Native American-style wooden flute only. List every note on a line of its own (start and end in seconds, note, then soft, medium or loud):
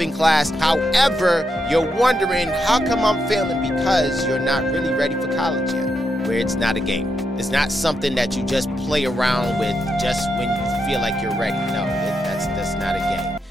0.65 1.05 C5 medium
1.04 1.50 D#5 medium
1.49 1.85 F5 medium
1.83 1.95 A#4 medium
1.93 2.49 G5 medium
2.48 2.77 D#5 medium
2.75 2.83 F5 medium
2.81 2.90 D#5 medium
2.88 3.71 F5 medium
3.70 6.59 C5 medium
9.35 9.83 F5 medium
9.86 9.93 G5 medium
9.92 10.81 F5 medium
10.79 11.32 G5 medium
11.32 11.39 G5 medium
11.37 11.85 F5 medium
11.83 12.40 D#5 medium
12.38 13.38 F5 medium